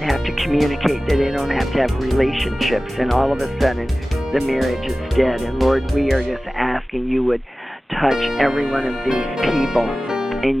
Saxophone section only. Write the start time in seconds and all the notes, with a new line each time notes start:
0.11 D4 F4 A#4
0.38 C5
0.61 A#4
0.89 A#4
1.10 F4 F#4 C5
1.38 F4 F#4 A#4
1.90 G#4
2.10 A#3 D4 G4
2.41 A#4
2.64 G4
2.91 G4
3.11 D4 G4 A#4
4.12 D#4 G4 A#4
4.61 D#4 G4 C5
5.10 C#4 G4 A#4
5.61 A#4
5.88 F4 A#4 D5
8.10 D4 F4 A#4
8.39 C5
8.61 A#4
8.89 A#4
9.09 F4 F#4 C5
9.37 F4 F#4 A#4
9.87 G#4
10.09 A#3 D4 G4
10.37 A#4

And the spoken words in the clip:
have to communicate, that they don't have to have relationships, and all of a sudden the marriage is dead. And Lord, we are just asking you would touch every one of these people and